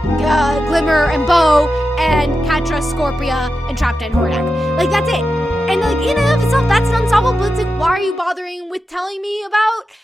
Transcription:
X:1
M:4/4
L:1/16
Q:"Swing" 1/4=59
K:Ebdor
V:1 name="String section"
[_cfbe']8 [=B^f=d']8 | [DGfe']16 |]
V:2 name="Flugelhorn"
A4 _c4 =E4 z4 | c4 B4 B4 G3 z |]
V:3 name="Grand piano"
[A,_CE=g]8 [^G,^C=D^F]8 | [B,DGf]6 [DE]8- [DE]2 |]
V:4 name="Upright bass" clef=bass
F,,,4 _C,,4 =E,,,6 =D,,2 | E,,4- (3E,,2 F,,2 D,,2 B,,,6 z2 |]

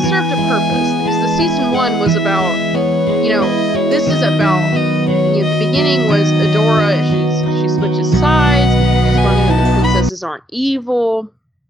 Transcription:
X:1
M:6/8
L:1/16
Q:3/8=59
K:Bmix
V:1 name="Violin"
g6 a2 g2 f2 | e4 c4 d2 c2 | d2 e2 d2 c2 d2 e2 | d8 z4 |
[K:Bdor] f6 g2 a2 b2 |]
V:2 name="String section"
z12 | z12 | z12 | z12 |
[K:Bdor] [B,B^df]12 |]
V:3 name="Steel-string acoustic guitar"
E,2 E2 B,4 E2 G2 | E,2 E2 B,2 G2 E2 F G | F,2 D2 B,2 F4 F2 | F,2 D2 B,2 F2 D2 F2 |
[K:Bdor] [F,F]2 B,2 F2 B,2 E F ^D2 |]
V:4 name="Clean electric guitar" clef=bass
E,2 G,2 B,2 G,2 E2 G,2 | E,2 G,2 B,2 G,2 E2 G,2 | D,2 F,2 B,2 F,4 F,2 | D,2 F,2 B,2 F,2 D2 F,2 |
[K:Bdor] [B,,^D]2 B,2 F,2 B,2 D2 B,2 |]
V:5 name="Fretless electric bass" clef=bass
z12 | z12 | z12 | z12 |
[K:Bdor] B,,,12 |]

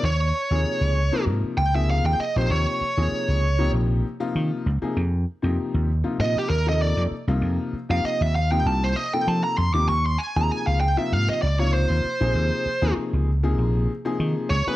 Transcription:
X:1
M:4/4
L:1/16
Q:"Swing 16ths" 1/4=98
K:Ebmix
V:1 name="Lead electric guitar"
d8 z2 g _f =f g e c | d8 z8 | z8 e G B e =d2 z2 | z3 f e _f =f g =a c e g a b c' =d' |
d' c' a b a f g _f =f e =d _d c4- | c4 z8 z2 d _c |]
V:2 name="Grand piano"
z3 [C,F,B,EA]3 z [C,F,B,EB]3 z [C,F,B,EA]3 z [C,F,B,EG]- | [C,F,B,EG]2 z [C,F,B,EA]3 z [C,F,B,EG]3 z [C,F,B,EF]3 z [C,F,B,EA] | z3 [C,F,B,EG]3 z [C,F,B,EF]3 z [C,F,B,E=A]3 z [C,F,B,EF]- | [C,F,B,EF]2 z [C,F,B,EG]3 z [C,F,B,EG]3 z [C,F,B,E=A]3 z [C,F,B,EG] |
z3 [C,F,B,EA]3 z [C,F,B,EF]3 z [C,F,B,EF]3 z [C,F,B,EA]- | [C,F,B,EA]2 z [C,F,B,EA]3 z [C,F,B,EA]3 z [C,F,B,EA]3 z [C,F,B,EA] |]
V:3 name="Slap bass" clef=bass
E,,2 z E,, z D,,2 z A,, z D,,3 E,, z B,,, | E,, z2 E,, z D,,3 B,,,2 z2 E, z D,, z | F,,2 z F,, z E,,2 z B,, z E,,3 F,, z C,, | F,, z2 F,, z E,,3 C,,2 z2 F, z F,, E,, |
E,,2 z E,, z D,,2 z A,, z D,,3 E,, z B,,, | E,, z2 E,, z D,,3 B,,,2 z2 E, z D,, z |]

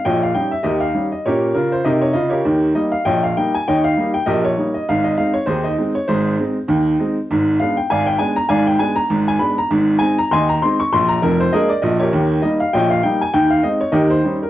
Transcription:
X:1
M:2/4
L:1/16
Q:"Swing 16ths" 1/4=99
K:Ab
V:1 name="Upright piano"
[deg] f g _f [GBe] =f2 e | [GBd]2 B c [GBe] d e [GBd]- | [GBd]2 e f [deg] f g a | [deg] f2 g [GBe] d2 e |
f e f d [EAc] e2 d | [EAc]2 z6 | z2 f g [=dfa] g a b | [=dfa] g a b2 a _c' b |
z2 a b [eac'] b c' d' | c' b B c [ABe] =d e [GB_d]- | [GBd]2 e f [deg] f g a | g f e d [GBe] c2 B |]
V:2 name="Upright piano" clef=bass
[B,,,B,,]2 [G,DE]2 [E,,E,]2 [G,DE]2 | [B,,D]2 [D,F]2 [C,E]2 [D,F]2 | [E,,E,]2 [G,B,E]2 [B,,,B,,]2 [G,B,E]2 | [E,,E,]2 [G,B,E]2 [B,,,B,,]2 [G,B,E]2 |
[A,,,A,,]2 [A,CE]2 [E,,E,]2 [A,CE]2 | [A,,,A,,]2 [A,CE]2 [E,,E,]2 [A,CE]2 | [A,,,A,,]2 [A,_C=D]2 [A,,,A,,]2 [A,CD]2 | [A,,,A,,]2 [A,_C=D]2 [A,,,A,,]2 [A,CD]2 |
[A,,,A,,]2 [A,CE]2 [E,,E,]2 [A,CE]2 | [B,,,B,,]2 [F,,,F,,]2 [A,B,=D]2 [B,,,B,,]2 | [E,,E,]2 [G,B,E]2 [B,,,B,,]2 [G,B,E]2 | [E,,E,]2 [A,CE]2 [E,,E,]2 [G,DE]2 |]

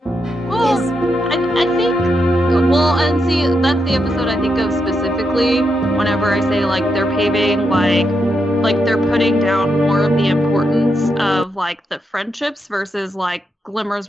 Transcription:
X:1
M:4/4
L:1/8
Q:1/4=63
K:Bb
V:1 name="Grand piano"
B,,, [CB] [FB] [CB] F,, [CB] [FB] [CB] | C,, [CG] [EG] [CG] G,, [CG] [EG] [CG] | G,, [B,G] [DG] [B,G] D, [B,G] [DG] [B,G] |]
V:2 name="Viola section"
[CF]8 | [CE]8 | [B,D]8 |]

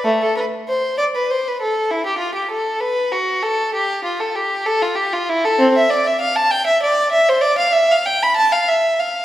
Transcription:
X:1
M:6/8
L:1/16
Q:3/8=65
K:Am
V:1 name="Violin"
A, A B2 c2 d B c B A2 | E G F G A2 B2 ^F2 A2 | G2 F A G2 A F G F E A | [K:Ephr] C e d e f a g e d2 e c |
d f e f g b a f e2 f2 |]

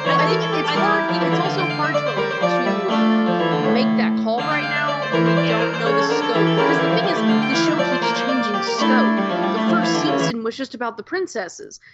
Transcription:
X:1
M:6/8
L:1/16
Q:3/8=82
K:Dm
V:1 name="Harpsichord"
^c A B A G A [EGB]6 | f g f e d c B c d2 e2 | [DFA]6 z6 | f g f e d c B c d c B c |
^c A ^A =A G A [EG^A]6 | f g f e d c B c d2 G B | [DEA]8- [DEA]2 z2 |]
V:2 name="Harpsichord" clef=bass
E,6 G,3 F, E, D, | D,6 G,2 F,2 G,2 | A,3 F, E, D, A,,6 | D,6 E,6 |
^C,2 D,2 E,2 C, D, E, F, G, A, | D,2 E,2 F,2 B,6 | A,3 G, F, G, A, F, E, D, ^C, E, |]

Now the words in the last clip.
Well, I, think, it's I think hard. it's gonna- it's also hard to to make that call right now when we Yeah. don't know the scope. Because the thing is, the show keeps changing scope. The first season was just about the princesses.